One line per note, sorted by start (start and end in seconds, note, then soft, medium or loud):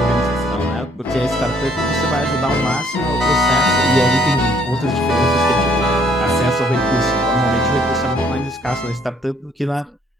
0.00 0.54 B1 medium
0.00 0.54 B1 loud
0.00 0.54 B2 medium
0.00 0.53 D3 medium
0.00 0.53 G#3 medium
0.00 0.54 B3 medium
0.00 0.55 D4 medium
0.00 0.55 E4 medium
0.00 0.55 G#4 medium
0.00 0.55 B4 medium
0.57 0.77 E2 medium
0.57 0.78 E2 medium
0.57 0.78 D3 medium
0.57 0.78 E3 medium
0.57 0.78 G#3 medium
0.57 0.78 B3 medium
0.57 0.78 D4 medium
0.57 0.78 E4 medium
0.57 0.78 G#4 medium
1.04 1.73 A1 medium
1.04 1.74 A2 medium
1.04 1.72 C3 medium
1.04 1.73 E3 medium
1.04 1.74 A3 medium
1.04 1.73 C4 medium
1.04 1.73 E4 medium
1.04 1.74 E4 medium
1.04 1.74 A4 medium
1.04 1.49 E5 medium
1.31 1.76 E5 medium
1.31 1.63 B5 medium
1.52 2.44 A5 medium
1.65 1.76 C6 medium
1.75 2.44 E1 loud
1.75 2.45 E1 medium
1.75 2.45 E2 medium
1.75 2.44 C3 medium
1.75 2.44 E3 medium
1.75 2.45 A3 medium
1.75 2.45 C4 medium
1.75 2.45 E4 medium
1.75 2.45 A4 medium
1.75 2.68 E5 medium
1.75 2.13 B5 medium
1.80 2.46 E4 medium
2.12 2.17 A5 medium
2.25 2.36 C6 medium
2.47 2.68 A1 medium
2.47 2.68 A2 medium
2.47 2.68 C3 medium
2.47 2.68 E3 medium
2.47 2.68 A3 medium
2.47 2.69 C4 medium
2.47 2.68 E4 medium
2.47 2.69 E4 medium
2.47 2.69 A4 medium
2.47 2.59 A5 medium
2.47 2.96 C6 loud
2.93 3.62 B1 medium
2.93 3.64 B1 medium
2.93 3.63 B2 medium
2.93 3.62 D#3 medium
2.93 3.62 F#3 medium
2.93 3.63 B3 medium
2.93 3.63 D#4 medium
2.93 3.63 F#4 medium
2.93 3.64 F#4 medium
2.93 4.85 A#5 loud
3.20 4.34 D#5 medium
3.20 4.34 F#5 medium
3.20 4.34 B5 loud
3.64 4.33 F#1 medium
3.64 4.34 F#1 loud
3.64 4.33 F#2 medium
3.64 4.32 D#3 medium
3.64 4.33 F#3 medium
3.64 4.34 B3 medium
3.64 4.34 D#4 medium
3.64 4.34 F#4 medium
4.37 4.57 B1 medium
4.37 4.57 B2 medium
4.37 4.57 D#3 medium
4.37 4.57 F#3 medium
4.37 4.57 B3 medium
4.37 4.57 D#4 medium
4.37 4.57 F#4 medium
4.37 4.60 F#5 medium
4.61 4.83 D2 medium
4.67 4.73 C#2 soft
4.72 4.78 D2 medium
4.78 4.84 D#2 medium
4.83 5.51 E2 medium
4.83 5.52 E2 medium
4.83 5.51 D3 medium
4.83 5.52 E3 medium
4.83 5.51 G#3 medium
4.83 5.52 B3 medium
4.83 5.52 D4 medium
4.83 5.52 E4 medium
4.83 5.53 E4 medium
4.83 5.52 G#4 medium
4.83 6.25 G#5 loud
5.09 5.80 B4 medium
5.09 5.99 D5 medium
5.09 5.45 G#5 loud
5.44 5.55 A5 loud
5.55 6.22 B1 loud
5.55 6.23 B1 medium
5.55 6.23 B2 medium
5.55 6.22 D3 medium
5.55 6.23 G#3 medium
5.55 6.23 B3 medium
5.55 6.22 D4 medium
5.55 6.23 E4 medium
5.55 6.24 E4 medium
5.55 6.23 G#4 medium
5.55 5.67 G#5 medium
5.81 6.71 G#4 medium
5.81 6.71 B4 medium
5.81 6.77 E5 medium
6.25 6.46 E2 medium
6.25 6.45 D3 medium
6.25 6.46 E3 medium
6.25 6.45 G#3 medium
6.25 6.46 B3 medium
6.25 6.45 D4 medium
6.25 6.45 E4 medium
6.25 6.46 E4 medium
6.25 6.46 G#4 medium
6.25 6.75 G#5 medium
6.70 7.40 A1 medium
6.70 7.41 A1 medium
6.70 7.40 A2 medium
6.70 7.39 C3 medium
6.70 7.40 G3 medium
6.70 7.41 A3 medium
6.70 7.41 C4 medium
6.70 7.41 G4 medium
6.70 7.41 A4 medium
6.70 7.23 A5 medium
6.75 7.41 E4 medium
6.75 8.13 E4 medium
6.75 8.13 G4 medium
6.75 8.13 C5 medium
7.22 8.17 G5 medium
7.43 8.12 E1 medium
7.43 8.13 E1 medium
7.43 8.13 E2 medium
7.43 8.12 C3 medium
7.43 8.13 G3 medium
7.43 8.13 A3 medium
7.43 8.12 C4 medium
7.43 8.12 G4 medium
7.43 8.12 A4 medium
7.48 8.14 E4 medium
8.15 8.36 E2 medium
8.15 8.37 E2 medium
8.15 8.36 D3 medium
8.15 8.37 E3 medium
8.15 8.36 G#3 medium
8.15 8.37 B3 medium
8.15 8.36 D4 medium
8.15 8.36 E4 medium
8.15 8.37 E4 medium
8.15 8.36 G#4 medium
8.15 8.63 G#5 medium
8.64 8.84 A1 medium
8.64 8.84 A1 soft
8.64 8.85 A3 soft
8.64 8.84 C4 soft
8.64 8.85 C4 soft
8.64 8.84 G4 soft
8.64 8.85 G4 medium
8.64 8.84 A4 medium
8.64 8.86 E5 medium
8.64 8.87 C6 medium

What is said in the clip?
organização, né? Porque a startup você vai ajudar ao máximo ao processo, e aí tem outras diferenças que é tipo acesso ao recurso. Normalmente o recurso é muito mais escasso na startup do que na,